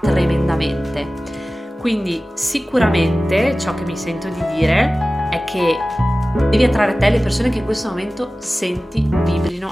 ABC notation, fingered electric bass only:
X:1
M:4/4
L:1/16
Q:"Swing 16ths" 1/4=76
K:C#phr
V:1 name="Fingered electric bass" clef=bass
C,,6- C,, z6 z E,,2- | E,,4 z3 D,,4 z3 B,,,2 | C,,2 z B,,,4 z6 D,, E,,2 |]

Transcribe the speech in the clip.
tremendamente. Quindi sicuramente ciò che mi sento di dire è che devi attrarre a te le persone che in questo momento senti vibrino